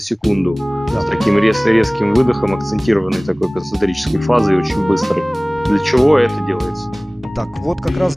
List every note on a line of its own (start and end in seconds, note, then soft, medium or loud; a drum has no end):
0.23 0.84 C#2 medium
0.23 1.16 C#3 medium
0.23 1.19 A#3 medium
0.23 1.20 C#4 medium
0.23 1.20 F4 medium
0.23 1.20 G#4 medium
0.23 kick medium
0.23 closed hi-hat medium
0.56 0.92 G#4 medium
0.56 closed hi-hat soft
0.88 1.21 D#2 medium
0.88 1.22 A#4 medium
0.88 kick medium
0.88 snare soft
0.88 closed hi-hat medium
1.19 1.84 C#2 medium
1.19 2.12 C#3 soft
1.19 2.15 B3 soft
1.19 2.15 D#4 soft
1.19 1.27 E4 soft
1.19 1.52 C#5 medium
1.19 2.16 A#5 medium
1.19 snare medium
1.19 closed hi-hat medium
1.27 2.19 F4 soft
1.52 1.85 B4 medium
1.52 closed hi-hat soft
1.83 2.13 B1 medium
1.83 2.17 A#4 medium
1.83 kick medium
1.83 closed hi-hat medium
2.14 2.79 C#2 medium
2.14 3.07 C#3 medium
2.14 4.02 A3 medium
2.14 4.02 C#4 soft
2.14 4.03 F#4 soft
2.14 2.87 G#4 medium
2.14 kick medium
2.14 closed hi-hat medium
2.18 2.23 G4 soft
2.24 4.07 G#3 medium
2.47 closed hi-hat soft
2.79 3.70 D#2 medium
2.79 kick medium
2.79 snare soft
2.79 closed hi-hat soft
3.12 snare medium
3.12 closed hi-hat medium
3.42 3.73 A5 medium
3.42 closed hi-hat soft
3.74 4.04 C#2 medium
3.74 4.05 F#5 medium
3.74 kick medium
3.74 closed hi-hat medium
4.05 4.66 D#2 medium
4.05 4.98 D#3 medium
4.05 5.93 A#3 medium
4.05 5.93 C#4 medium
4.05 5.94 D#4 medium
4.05 kick medium
4.05 closed hi-hat medium
4.09 4.14 F4 medium
4.16 5.98 G4 medium
4.38 4.67 G4 medium
4.38 closed hi-hat soft
4.70 5.61 F2 medium
4.70 5.03 A#4 medium
4.70 kick medium
4.70 snare soft
4.70 closed hi-hat medium
5.01 5.35 C5 medium
5.01 snare medium
5.01 closed hi-hat medium
5.34 5.98 A#4 medium
5.34 closed hi-hat soft
5.65 5.95 G1 medium
5.65 kick medium
5.65 closed hi-hat soft
5.95 6.57 G#1 medium
5.95 6.89 G#2 soft
5.95 7.83 G#3 medium
5.95 7.84 C4 soft
5.95 7.84 D#4 soft
5.95 7.24 G#4 medium
5.95 kick medium
5.95 closed hi-hat medium
6.00 7.85 G#4 medium
6.29 closed hi-hat soft
6.60 7.52 A#1 medium
6.60 kick medium
6.60 snare soft
6.60 closed hi-hat medium
6.93 snare soft
7.23 7.54 A#5 medium
7.23 high tom medium
7.40 mid tom medium
7.55 7.86 C2 medium
7.55 7.85 G#5 soft
7.55 mid tom medium
7.85 8.13 C#2 medium
7.85 8.13 C#3 medium
7.85 8.13 C4 medium
7.85 8.13 C#4 medium
7.85 8.13 F4 medium
7.85 7.95 F#4 medium
7.85 kick medium
7.85 crash medium
7.96 8.13 G#4 medium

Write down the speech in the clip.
секунду. Да. С таким рез, резким выдохом, акцентированной такой концентрической фазой, очень быстрой. Для чего это делается? Так, вот как раз